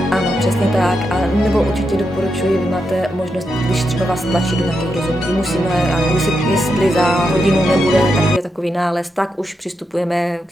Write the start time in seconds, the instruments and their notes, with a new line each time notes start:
Already playing: double bass section F#1, cello section F#2, viola section F#3 A#3, violin section C#4 A#4 G#5
0.13 violin section F#5
0.36 double bass section G#1, cello section G#2, viola section D#3, violin section B3 G#4 B4
0.61 violin section D#5
0.86 violin section G#5
1.11 double bass section C#2, cello section C#3, viola section E3 G#3, violin section C#4 G#4 F#5
1.37 violin section E5
1.62 violin section D#5
1.89 double bass section F#1, cello section F#2, viola section F#3 A#3, violin section C#4 F#4 C#5
2.69 violin section E4
2.95 violin section F#4
3.22 violin section E4
3.47 double bass section B1, cello section B2, viola section D#3 D#4, violin section F#4 D#5 B5
3.59 viola section F#3 F#4, violin section D#4 F#5
3.71 viola section D#3 D#4, cello section D#3, violin section F#4 D#5 D#6
3.85 viola section F#3 F#4, violin section D#4 F#5
3.97 viola section D#3 D#4, cello section G#3, violin section F#4 D#5 G#6
4.10 viola section F#3 F#4, violin section D#4 F#5
4.22 double bass section A#1, viola section E3 E4, cello section F#3, violin section A#4 C#5 F#6
4.35 viola section F#3 C#4, violin section F#4 A#4
4.48 viola section E3 E4, violin section A#4 C#5
4.59 viola section F#3 C#4, violin section F#4 A#4
4.72 cello section E3, viola section E3 E4, violin section A#4 C#5 E6
4.84 viola section F#3 C#4, violin section F#4 A#4
4.96 double bass section B1, cello section D#3, viola section D#3 D#4, violin section B4 D#5 D#6
5.09 viola section F#3 B3, violin section F#4 F#5
5.21 viola section D#3 D#4, cello section F#3, violin section B4 D#5 F#6
5.35 viola section F#3 B3, violin section F#4 F#5
5.45 viola section D#3 D#4, cello section E3, violin section B4 D#5 E6
5.59 viola section F#3 B3, violin section F#4 F#5
5.70 double bass section B1, cello section D#3, viola section D#3 D#4, violin section B4 D#5 D#6
5.84 viola section F#3 B3, violin section F#4 F#5
5.95 viola section D#3 D#4, violin section B4 D#5
6.08 viola section F#3 B3, violin section F#4 F#5
6.20 viola section D#3 D#4, violin section B4 D#5
6.32 viola section F#3 B3, violin section F#4 F#5
6.41 double bass section G#1, cello section A#2, viola section G#3 D#4, violin section B4 D#5 A#5
6.55 viola section B3, violin section G#4 B4
6.67 cello section B2, viola section G#3 D#4, violin section B4 D#5 B5
6.79 viola section B3, violin section G#4 B4
6.91 cello section E3, viola section G#3 D#4, violin section B4 D#5 E6
7.03 viola section B3, violin section G#4 B4
7.15 double bass section G1, cello section D#3, viola section A#3 D#4, violin section G4 D#5 D#6
7.28 viola section C#4 G4, violin section A#4 C#5
7.40 viola section A#3 D#4, violin section G4 D#5
7.52 viola section C#4 G4, violin section A#4 C#5
7.64 cello section C#3, viola section A#3 D#4, violin section G4 D#5 C#6
7.76 viola section C#4 G4, violin section A#4 C#5
7.87 double bass section G#1, cello section B2, viola section G#3 G#4, violin section G#4 D#5 B5
7.99 viola section B3 D#4, violin section B4 G#5
8.12 cello section D#3, viola section G#3 G#4, violin section G#4 D#5 D#6
8.23 viola section B3 D#4, violin section B4 G#5